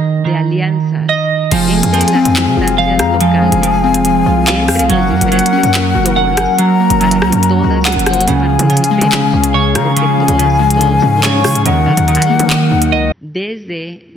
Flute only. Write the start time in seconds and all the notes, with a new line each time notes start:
1.51 G#5
2.99 A#5
3.20 G#5
4.90 F#5
6.37 G#5
6.59 A#5
8.28 G#5
9.75 A#5
9.97 G#5
11.66 F#5